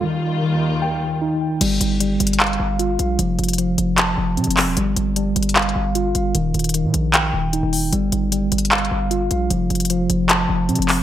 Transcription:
<<
  \new Staff \with { instrumentName = "Tine electric piano" } { \time 4/4 \key g \minor \tempo 4 = 152 ees4 ees4 g''4 ees'4 | g4 g4 f''4 f'4 | f4 f4 a''4 c'4 | g4 g4 f''4 f'4 |
ees4 ees4 g''4 ees'4 | g4 g4 f''4 f'4 | f4 f4 a''4 c'4 | }
  \new Staff \with { instrumentName = "String section" } { \clef bass \time 4/4 \key g \minor <ees, ees g f'>1 | r1 | r1 | r1 |
r1 | r1 | r1 | }
  \new Staff \with { instrumentName = "808-style bass" } { \clef bass \time 4/4 \key g \minor r1 | g,,8 g,,4 g,,4 g,,4 bes,,8 | f,,8 f,,4 f,,4 f,,8 c16 f,,8 ees,,16 | g,,8 g,,4 g,,4 g,,4 g,,8 |
ees,,8 ees,,8. bes,16 bes,,4 ees,,8. ees,,8. | g,,8 g,,4 g,,4 g,,4 bes,,8 | f,,8 f,,4 f,,4 f,,8 c16 f,,8 ees,,16 | }
  \new DrumStaff \with { instrumentName = "Drums" } \drummode { \time 4/4 r4 r4 r4 r4 | <cymc hh>8 hh8 \tuplet 3/2 { hh16 r16 r16 hh16 hh16 hh16 <hc hh>16 hh16 hh16 r16 r16 r16 } hh8 hh8 | hh8 hh32 hh32 hh32 hh32 hh8 hh8 <hc hh>4 \tuplet 3/2 { hh16 hh16 hh16 <hc hho>16 r16 r16 } | hh8 hh8 \tuplet 3/2 { hh16 r16 r16 hh16 hh16 hh16 <hc hh>16 hh16 hh16 r16 r16 r16 } hh8 hh8 |
hh8 hh32 hh32 hh32 hh32 hh8 hh8 <hc hh>4 hh8 hho8 | hh8 hh8 \tuplet 3/2 { hh16 r16 r16 hh16 hh16 hh16 <hc hh>16 hh16 hh16 r16 r16 r16 } hh8 hh8 | hh8 hh32 hh32 hh32 hh32 hh8 hh8 <hc hh>4 \tuplet 3/2 { hh16 hh16 hh16 <hc hho>16 r16 r16 } | }
>>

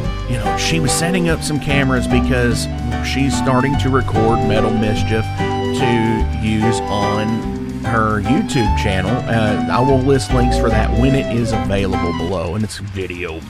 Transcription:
<<
  \new Staff \with { instrumentName = "Fiddle" } { \time 3/4 \key g \major \tempo 4 = 146 d''8 c''8 b'8 b'4. | g''4 e''4 d''4 | e''8 fis''4. a''4 | fis''4 e''4 fis''8 g''8~ |
g''4 b''4 a''4 | g''4 a''8 b''4~ b''16 r16 | r2 g''8 aes''8 | a''8 fis''8 e''8 g''8 fis''8 a''8 |
g''8 fis''8 e''8 cis''8 d''8 e''8~ | e''4 r4 c'''8 b''8 | }
  \new Staff \with { instrumentName = "Mandolin" } { \time 3/4 \key g \major r4 <b g' d'' g''>8 r8 <b g' d'' g''>8 r8 | r4 <b g' d'' g''>8 r8 <b g' d'' g''>8 r8 | r4 <a fis' d'' fis''>8 r8 <a fis' d'' fis''>8 r8 | r4 <b g' d'' g''>8 r8 <b g' d'' g''>8 r8 |
r4 <b g' d'' g''>8 r8 <b g' d'' g''>8 r8 | r4 <b g' d'' g''>8 r8 <b g' d'' g''>8 r8 | r4 <c' e' c'' g''>8 r8 <c' e' c'' g''>8 r8 | r4 <a fis' d'' fis''>8 r8 <a fis' d'' fis''>8 r8 |
r4 <b g' d'' g''>8 r8 <b g' d'' g''>8 r8 | r4 <c' e' c'' g''>8 r8 <c' e' c'' g''>8 r8 | }
  \new Staff \with { instrumentName = "Steel-string acoustic guitar" } { \clef bass \time 3/4 \key g \major << { r4 <d g b g'>8 <b g'>8 <d g b g'>8 <b g'>8 | r2. | r2. | r4 <d g b g'>4 <d g b g'>8 <b g'>8 |
r4 <d g b g'>8 <b g'>8 <d g b g'>4 | r4 <d g b g'>4 <d g b g'>4 | r2. | r2. |
r4 <d g b g'>8 <b g'>8 <d g b g'>8 <b g'>8 | r2. | } \\ { g,2 r4 | d4 b,4 c4 | d4 b,4 a,4 | g,2 r4 |
g,2 r4 | d2 r4 | c4 b,4 c4 | d4 b,4 a,4 |
g,2 r4 | c4 b,4 c4 | } >> }
  \new Staff \with { instrumentName = "Upright bass" } { \clef bass \time 3/4 \key g \major g,,2. | d,4 b,,4 c,4 | d,2. | g,,2. |
g,,2. | d,2. | c,2. | d,2. |
g,,4 a,,4 b,,4 | c,2. | }
>>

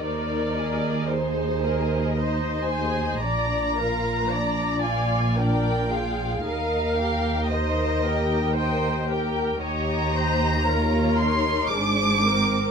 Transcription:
<<
  \new Staff \with { instrumentName = "Violin section" } { \time 3/4 \key ees \major \tempo 4 = 57 d''4 c''4 ees''8 aes''8 | bes''4. aes''8 g''4 | f''4 ees''4 g''8 r8 | bes''4. c'''8 d'''4 | }
  \new Staff \with { instrumentName = "Viola section" } { \time 3/4 \key ees \major bes'4 aes'8 bes'8 c''4 | d''8 bes'8 d''4 bes'8 aes'8 | bes'4 c''8 bes'8 c''8 bes'8 | des''8 c''8 bes'4 aes'8 bes'8 | }
  \new Staff \with { instrumentName = "Violin section" } { \time 3/4 \key ees \major << { c''8 ees''8 c''8 ees''8 c''8 ees''8 | d''8 f''8 d''8 f''8 d''8 f''8 | ees''8 g''8 ees''8 g''8 ees''8 g''8 | ees''4 des''4 c''4 | } \\ { ees'8 aes'8 ees'8 aes'8 ees'8 aes'8 | d'8 f'8 d'8 f'8 d'8 f'8 | bes'8 g'8 bes'8 g'8 bes'8 g'8 | g'4 f'8 ees'8 d'8 c'8 | } >> }
  \new Staff \with { instrumentName = "Cello section" } { \clef bass \time 3/4 \key ees \major ees,2. | bes,2. | ees,2. | ees,2 aes,4 | }
  \new Staff \with { instrumentName = "Double bass section" } { \clef bass \time 3/4 \key ees \major ees,2. | bes,,2. | ees,2. | ees,2 aes,,4 | }
>>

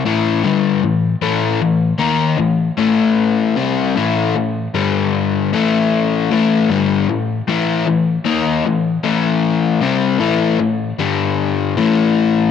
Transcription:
\new Staff \with { instrumentName = "Overdriven electric guitar" } { \clef bass \time 4/4 \key a \minor \tempo 4 = 77 <a, e a>8 <g, d g>8 <a, e>8 <a, e a>8 <a, e>8 <dis bes dis'>8 <a, e>8 <a, e a>8~ | <a, e a>8 <c g c'>8 <a, e a>8 <a, e>8 <g, d g>4 <a, e a>4 | <a, e a>8 <g, d g>8 <a, e>8 <a, e a>8 <a, e>8 <dis bes dis'>8 <a, e>8 <a, e a>8~ | <a, e a>8 <c g c'>8 <a, e a>8 <a, e>8 <g, d g>4 <a, e a>4 | }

